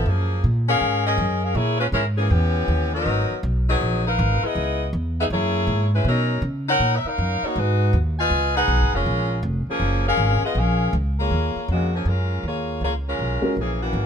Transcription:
0.06 upright bass F#2, saxophone section F3 A#3 C#4 G#4
0.44 upright bass A#2
0.68 saxophone section C#4 G#4 A#4 F5
0.81 upright bass G#2
1.07 saxophone section C#4 G#4 A#4 D#5
1.18 upright bass F#2
1.43 saxophone section C#4 G#4 A#4 F5
1.55 upright bass A#2, saxophone section A#3 E4 G#4 C#5
1.80 saxophone section G#3 C#4 F4 B4
1.92 upright bass G#2, saxophone section G#3 C#4 E4 A#4
2.18 saxophone section E3 A#3 C#4 G#4
2.30 upright bass E2, saxophone section E3 B3 C#4 G4
2.68 upright bass D#2
2.94 saxophone section F#3 B3 D#4 A#4
3.06 upright bass G#1
3.30 muted upright bass stroke
3.43 upright bass B1
3.69 saxophone section F#3 B3 D#4 G#4
3.81 upright bass A#1
4.07 saxophone section D#4 A#4 B4 F5
4.19 upright bass G#1
4.44 saxophone section B3 E4 G#4 D#5
4.55 upright bass C#2
4.93 upright bass E2
5.20 saxophone section B3 D#4 G#4 E5
5.30 upright bass F#2, saxophone section A#3 E4 G#4 C#5
5.67 upright bass G#2
5.95 saxophone section G#3 C#4 E4 B4
6.05 upright bass B2, saxophone section F#3 C#4 D#4 A#4
6.42 upright bass C#3
6.69 saxophone section D#4 A#4 C#5 F#5
6.80 upright bass A#2
6.96 saxophone section E5
7.05 saxophone section D#4 A#4 C#5 F5, muted upright bass stroke
7.18 upright bass F#2
7.43 saxophone section A#3 D#4 F#4 C#5, muted upright bass stroke
7.56 upright bass G#2, saxophone section G#3 D#4 F#4 B4
7.93 upright bass D#2
8.19 saxophone section F4 B4 D#5 G#5
8.30 upright bass C#2
8.57 saxophone section D#4 G#4 B4 F#5
8.68 upright bass B1
8.80 upright bass G#1
8.93 upright bass F1, saxophone section G#3 C#4 F4 A#4
9.06 upright bass A#1
9.43 upright bass F1
9.67 saxophone section F3 A#3 C#4 G#4, muted upright bass stroke
9.80 upright bass F#1
10.07 saxophone section C#4 G#4 A#4 F5
10.17 upright bass G#1
10.45 saxophone section B3 F4 G#4 D#5
10.55 upright bass A#1, saxophone section G#4
10.59 saxophone section C#4 A#4 F5
10.93 upright bass C#2
11.20 saxophone section A#3 F4 G#4 C#5
11.31 upright bass D#2
11.56 muted upright bass stroke
11.68 upright bass F2, saxophone section C#3 G#3 A#3 F#4
11.95 saxophone section F3 A#3 C#4 G#4
12.05 upright bass F#2, saxophone section G#3 C#4 F4 A#4
12.43 upright bass D#2, saxophone section A#3 F4 G#4 C#5
12.81 upright bass C#2, saxophone section A#3 F4 G#4 C#5
13.09 saxophone section G#3 C#4 F4 A#4
13.19 upright bass B1
13.42 grand piano G#3 C#4 F#4 A#4, muted upright bass stroke
13.57 upright bass A#1, saxophone section E3 A#3 C#4 G#4
13.83 saxophone section E3 A#3 C#4 F#4
13.93 upright bass G#1

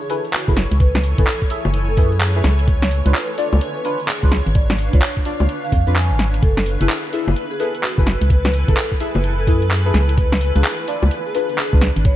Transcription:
Already playing: ambient pad E4 A4 B4 G#5, string machine C#5
0.01 vibraphone G#4, shaker
0.10 synth stab E4 G#4 A4 B4, open hi-hat, shaker
0.25 closed hi-hat, shaker
0.33 vibraphone F#4, clap, closed hi-hat, shaker
0.48 fm bass F#1, synth stab E4 G#4 A4 B4, kick, shaker
0.57 snare, open hi-hat, shaker
0.71 fm bass C#2, closed hi-hat, shaker
0.80 vibraphone B4, kick, closed hi-hat, shaker
0.95 snare, high bongo, shaker
1.03 open hi-hat, shaker
1.18 fm bass F#1, synth stab E4 G#4 A4 B4, vibraphone A4, kick, closed hi-hat, shaker
1.27 clap, closed hi-hat, shaker
1.42 kick, shaker
1.50 synth stab E4 G#4 A4 E5, open hi-hat, shaker
1.65 fm bass F#1, high bongo, shaker
1.74 closed hi-hat, shaker
1.89 vibraphone A4, shaker
1.97 fm bass F#2, synth stab E4 G#4 A4 B4, kick, open hi-hat, shaker
2.12 closed hi-hat, shaker
2.21 vibraphone G#4, clap, closed hi-hat, shaker
2.35 synth stab E4 G#4 A4 B4, shaker
2.44 fm bass C#2, snare, open hi-hat, shaker
2.59 closed hi-hat, shaker
2.67 ambient pad D4, vibraphone C#5, kick, closed hi-hat, shaker
2.82 snare, shaker
2.91 open hi-hat, shaker
3.06 fm bass C#2, synth stab D4 F4 B4, vibraphone B4, closed hi-hat, shaker
3.14 clap, closed hi-hat, shaker
3.24 ambient pad F5
3.29 shaker
3.38 synth stab D4 F4 D5, open hi-hat, shaker
3.53 fm bass C#2, high bongo, shaker
3.61 closed hi-hat, shaker
3.76 vibraphone B4, shaker
3.85 synth stab D4 F4 B4, open hi-hat, shaker
4.00 closed hi-hat, shaker
4.08 vibraphone G#4, clap, closed hi-hat, shaker
4.23 fm bass C#2, synth stab D4 F4 B4, kick, shaker
4.31 snare, open hi-hat, shaker
4.46 fm bass G#1, closed hi-hat, shaker
4.55 vibraphone D5, kick, closed hi-hat, shaker
4.69 snare, high bongo, shaker
4.78 open hi-hat, shaker
4.93 fm bass C#2, synth stab D4 F4 B4, vibraphone C#5, kick, closed hi-hat, shaker
5.01 clap, closed hi-hat, shaker
5.17 kick, shaker
5.25 synth stab D4 F4 D5, open hi-hat, shaker
5.40 fm bass C#2, high bongo, shaker
5.48 closed hi-hat, shaker
5.63 vibraphone F5, shaker
5.72 fm bass F2, kick, open hi-hat, shaker
5.87 fm bass F2, synth stab D4 F4 B4, closed hi-hat, shaker
5.95 vibraphone G#5, clap, closed hi-hat, shaker
6.10 fm bass G#1, shaker
6.19 snare, open hi-hat, shaker
6.34 closed hi-hat, shaker
6.42 fm bass F#1, ambient pad E4, vibraphone A4, string machine B4, kick, closed hi-hat, shaker
6.48 ambient pad A4
6.57 snare, shaker
6.66 open hi-hat, shaker
6.80 fm bass F#1, synth stab E4 G#4 A4 B4, vibraphone G#4, closed hi-hat, shaker
6.89 clap, closed hi-hat, shaker
7.05 ambient pad G#5, shaker
7.13 synth stab E4 G#4 A4 E5, open hi-hat, shaker
7.28 fm bass F#1, high bongo, shaker
7.36 closed hi-hat, shaker
7.51 vibraphone G#4, shaker
7.60 synth stab E4 G#4 A4 B4, open hi-hat, shaker
7.75 closed hi-hat, shaker
7.83 vibraphone F#4, clap, closed hi-hat, shaker
7.98 fm bass F#1, synth stab E4 G#4 A4 B4, kick, shaker
8.06 snare, open hi-hat, shaker
8.21 fm bass C#2, closed hi-hat, shaker
8.30 vibraphone B4, kick, closed hi-hat, shaker
8.45 snare, high bongo, shaker
8.53 open hi-hat, shaker
8.68 fm bass F#1, synth stab E4 G#4 A4 B4, vibraphone A4, kick, closed hi-hat, shaker
8.77 clap, closed hi-hat, shaker
8.92 kick, shaker
9.00 synth stab E4 G#4 A4 E5, open hi-hat, shaker
9.15 fm bass F#1, high bongo, shaker
9.23 closed hi-hat, shaker
9.38 vibraphone A4, shaker
9.47 fm bass F#2, synth stab E4 G#4 A4 B4, kick, open hi-hat, shaker
9.62 closed hi-hat, shaker
9.71 vibraphone G#4, clap, closed hi-hat, shaker
9.85 synth stab E4 G#4 A4 B4, shaker
9.94 fm bass C#2, snare, open hi-hat, shaker
10.09 closed hi-hat, shaker
10.17 ambient pad D4, vibraphone B4, kick, closed hi-hat, shaker
10.32 snare, shaker
10.41 open hi-hat, shaker
10.55 fm bass C#2, synth stab D4 F4 B4, vibraphone G#4, closed hi-hat, shaker
10.64 clap, closed hi-hat, shaker
10.79 shaker
10.88 synth stab D4 F4 D5, open hi-hat, shaker
11.03 fm bass C#2, high bongo, shaker
11.07 ambient pad F5, closed hi-hat, shaker
11.26 vibraphone G#4, shaker
11.34 synth stab D4 F4 B4, open hi-hat, shaker
11.48 closed hi-hat, shaker
11.58 vibraphone G#4, clap, closed hi-hat, shaker
11.73 fm bass C#2, synth stab D4 F4 B4, kick, shaker
11.81 snare, open hi-hat, shaker
11.96 fm bass G#1, closed hi-hat, shaker
12.05 vibraphone C#5, kick, closed hi-hat, shaker

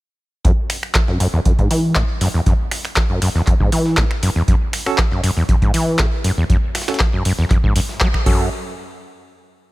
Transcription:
0.45 acid bass F#2, kick, closed hi-hat
0.70 finger snap, open hi-hat
0.83 finger snap
0.95 kick, snare, clap, closed hi-hat
1.08 acid bass F#2, snare
1.20 acid bass F#2, closed hi-hat, open hi-hat
1.33 acid bass E2
1.45 acid bass F#2, kick, closed hi-hat
1.59 acid bass G#2, kick, closed hi-hat
1.71 acid bass E3, closed hi-hat, open hi-hat
1.95 acid bass F#2, kick, snare, clap, closed hi-hat
2.21 acid bass F#2, snare, closed hi-hat, open hi-hat
2.34 acid bass E2
2.46 acid bass F#2, kick, closed hi-hat
2.71 finger snap, snare, closed hi-hat, open hi-hat
2.85 finger snap, closed hi-hat
2.96 kick, snare, clap, closed hi-hat
3.10 acid bass F#2
3.22 acid bass F#2, closed hi-hat, open hi-hat
3.35 acid bass E2, snare
3.47 acid bass F#2, kick, clap, closed hi-hat
3.60 acid bass G#2, kick
3.72 acid bass E3, closed hi-hat, open hi-hat
3.86 snare
3.97 acid bass F#2, kick, snare, clap, closed hi-hat
4.11 finger snap, snare
4.23 acid bass F#2, closed hi-hat, open hi-hat
4.36 acid bass E2
4.48 acid bass F#2, kick, closed hi-hat
4.73 finger snap, open hi-hat
4.86 tine electric piano C#4 F#4 A4, finger snap
4.98 kick, snare, clap, closed hi-hat
5.12 acid bass F#2, snare
5.23 acid bass F#2, closed hi-hat, open hi-hat
5.37 acid bass E2
5.49 acid bass F#2, kick, closed hi-hat
5.62 acid bass G#2, kick, closed hi-hat
5.74 acid bass E3, closed hi-hat, open hi-hat
5.99 acid bass F#2, kick, snare, clap, closed hi-hat
6.24 acid bass F#2, snare, closed hi-hat, open hi-hat
6.38 acid bass E2
6.50 acid bass F#2, kick, closed hi-hat
6.75 finger snap, snare, closed hi-hat, open hi-hat
6.82 snare, closed hi-hat
6.88 tine electric piano C#4 F#4 A4, finger snap, snare, closed hi-hat
6.94 snare, closed hi-hat
6.99 kick, snare, clap, closed hi-hat
7.13 acid bass F#2
7.25 acid bass F#2, closed hi-hat, open hi-hat
7.39 acid bass E2, snare
7.50 acid bass F#2, kick, clap, closed hi-hat
7.64 acid bass G#2, kick
7.76 acid bass F#2, closed hi-hat, open hi-hat
7.89 snare
8.00 acid bass F#3, kick, snare, clap, closed hi-hat
8.14 finger snap, kick, snare
8.26 acid bass F#2, tine electric piano C#4 F#4 A4, kick, crash

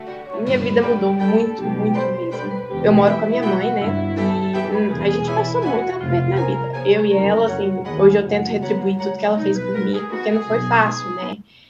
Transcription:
Already playing: french horn section A3 A4
0.07 violin section G3 F#4
0.26 marimba C#5, french horn section C#5, flute section C#6
0.35 violin section A3
0.46 double bass section G1, tuba G1, cello section G2, marimba B4, french horn section B4, flute section B5, concert bass drum, crash
0.82 bassoon D3, viola section G3, marimba G4, french horn section G4, violin section D5 G5, clarinet G5, flute section G5, oboe B5
1.20 bassoon D3, viola section G3, marimba A4, french horn section A4, violin section D5 G5, clarinet G5, flute section A5, oboe B5
1.57 tuba B1, double bass section B1, cello section B2, marimba G4, french horn section G4, flute section G5
1.94 bassoon D3, viola section G3, french horn section C5, marimba C5, violin section D5 G5, clarinet G5, oboe B5, flute section C6
2.31 bassoon D3, viola section G3, marimba B4, french horn section B4, violin section D5 G5, clarinet G5, flute section B5, oboe B5
2.51 french horn section B4, marimba B4, flute section B5
2.69 tuba E1, double bass section E1, cello section E2, french horn section G4, marimba G4, flute section G5
3.06 bassoon E3, viola section B3, french horn section E4, marimba E4, violin section E5 G5, flute section E5, clarinet E5, oboe B5
3.42 bassoon E3, viola section B3, french horn section F#4, marimba F#4, violin section E5 G5, clarinet E5, flute section F#5, oboe B5
3.79 double bass section G1, tuba G1, cello section G2, french horn section E4, marimba E4, flute section E5
4.16 bassoon E3, viola section B3, french horn section A4, marimba A4, violin section E5 G5, clarinet E5, flute section A5, oboe B5
4.53 bassoon E3, viola section B3, marimba G4, french horn section G4, violin section E5 G5, clarinet E5, flute section G5, oboe B5
4.72 french horn section B4, marimba B4, flute section B5
4.90 tuba E1, double bass section E1, cello section E2, french horn section G#4, marimba G#4, flute section G#5
5.26 bassoon E3, viola section B3, marimba E4, french horn section E4, violin section C#5 G#5, clarinet C#5, flute section E5, oboe B5
5.62 bassoon E3, viola section B3, marimba F#4, french horn section F#4, violin section C#5 G#5, clarinet C#5, flute section F#5, oboe B5
6.01 double bass section F1, tuba F1, cello section F2, marimba F4, french horn section F4, flute section F5
6.36 bassoon F3, viola section B3, french horn section A#4, marimba A#4, violin section C#5 G#5, clarinet C#5, oboe G#5, flute section A#5
6.73 bassoon F3, viola section B3, marimba G#4, french horn section G#4, violin section C#5 G#5, clarinet C#5, oboe G#5, flute section G#5
6.93 marimba C#5, french horn section C#5, flute section C#6
7.10 double bass section F#1, tuba F#1, cello section F#2, marimba A#4, french horn section A#4, flute section A#5
7.47 bassoon F#3, viola section C#4, french horn section F#4, marimba F#4, clarinet C#5, violin section C#5 F#5, oboe F#5, flute section F#5
7.85 double bass section D#2, tuba D#2, cello section D#2, bassoon F#3, viola section B3, marimba G#4, french horn section G#4, violin section D#5 F#5, clarinet D#5, flute section G#5, oboe B5
8.23 double bass section F#1, tuba F#1, cello section F#2, french horn section F#4, marimba F#4, flute section F#5
8.61 bassoon F#3, viola section A#3, cello section B3, violin section C#5 F#5, clarinet C#5, oboe A#5
8.81 cello section A#3
8.99 bassoon F#3, cello section G#3, viola section A#3, violin section C#5 F#5, clarinet C#5, oboe A#5
9.19 cello section F#3
9.37 double bass section B1, tuba B1, cello section B2, violin section D#4, clarinet D#4
9.55 violin section B4, clarinet B4
9.74 viola section B3 D#4, violin section A#4 F#5 B5, clarinet A#4
9.93 violin section G#4, clarinet G#4
10.11 viola section B3 D#4, violin section F#4 F#5 B5, clarinet F#4
10.30 clarinet G#4, violin section G#4
10.48 double bass section B1, tuba B1, cello section B2
10.86 viola section B3 D#4, violin section G#5 B5
11.22 viola section B3 D#4, violin section G#5 B5

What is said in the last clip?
Minha vida mudou muito, muito mesmo. Eu moro com a minha mãe, né? E hum, a gente passou muito aperto na vida. Eu e ela, assim, hoje eu tento retribuir tudo que ela fez por mim, porque não foi fácil, né?